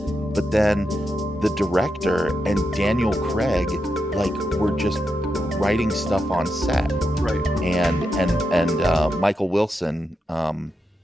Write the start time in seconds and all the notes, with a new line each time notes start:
Already playing: G3 A3 C4 D4 G4 A4 D5 C6
0.04 D2 G3 A3 C4 D4 A4, shaker
0.35 shaker
0.52 shaker
0.63 shaker
0.89 G3 A3 C4 D4, shaker
0.93 A4
1.07 shaker
1.18 shaker
1.46 shaker
1.62 shaker
1.74 shaker
2.01 G3 A3 C4 D4 A4, shaker
2.18 shaker
2.27 D2 G3 A3 C4 D4 A4 C5, shaker
2.45 D4
2.56 A4, djembe bass, shaker
2.73 D5, djembe slap, shaker
2.84 F#4, shaker
3.01 A4
3.10 G3 A3 C4 D4 A4, djembe slap, djembe tone, shaker
3.15 A4
3.28 A3, djembe slap, shaker
3.40 D4, shaker
3.56 C5, djembe bass
3.68 A4, shaker
3.84 D4, djembe slap, shaker
3.96 A4, shaker
4.12 D5, djembe slap
4.23 G3 A3 C4 D4 F#4 A4, djembe tone, shaker
4.40 A4, shaker
4.49 D2 G3 A3 C4 D4 A4, shaker
4.53 A4
4.68 A3
4.80 D4, shaker
4.95 C5, djembe slap, shaker
5.07 A4, shaker
5.24 D4, djembe tone
5.34 G3 A3 C4 D4 A4, djembe slap, djembe tone, shaker
5.51 D5, shaker
5.63 F#4, shaker
5.78 A4
5.90 G3 A3 C4 D4 A4 D5, shaker
6.05 G3 A3 C4 D4, shaker
6.09 D5
6.17 D4, shaker
6.34 C5
6.45 A4, shaker
6.62 D4, djembe bass, shaker
6.72 D2 G3 A3 C4 D4 G4 A4 D5 C6, kick, open hi-hat, shaker
6.90 C5, open hi-hat
7.01 D2 A4, djembe tone, shaker
7.17 D4, kick, open hi-hat, djembe slap, shaker
7.28 A4, open hi-hat, shaker
7.45 D2 D5, open hi-hat
7.55 G3 A3 C4 D4 F#4 A4, kick, djembe slap, djembe tone, shaker
7.72 A4, open hi-hat, djembe slap, shaker
7.84 D2 A4, clap, open hi-hat, shaker
8.01 A3
8.11 G3 A3 C4 D4 D5, djembe tone, shaker
8.27 A1 G3 A3 C4 D4 C5 D5, open hi-hat, djembe slap, shaker
8.40 A4, open hi-hat, shaker
8.57 D4, djembe slap
8.68 A4, shaker
8.84 A1 D5, shaker
8.94 G3 A3 C4 D4 F#4, kick, open hi-hat, shaker
8.98 A4
9.12 A4, open hi-hat